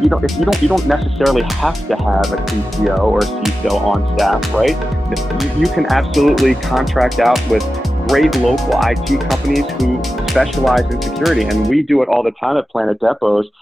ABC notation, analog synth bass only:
X:1
M:4/4
L:1/16
Q:"Swing 16ths" 1/4=123
K:Dbmix
V:1 name="Analog synth bass" clef=bass
E,,2 z B,,, z2 B,,,3 z E,,,4 z2 | =B,,,2 z ^F,,, z2 F,,,4 z3 B,,, B,,, z | =B,,,2 z ^F,,, z2 F,,,3 z F,,,4 z2 | D,,2 z A,,, z2 A,,,4 z3 D,, D,, z |
D,,2 z A,,, z2 A,,,3 z A,,,4 z2 | B,,,2 z F,,, z2 F,,,4 z3 B,,, B,,, z |]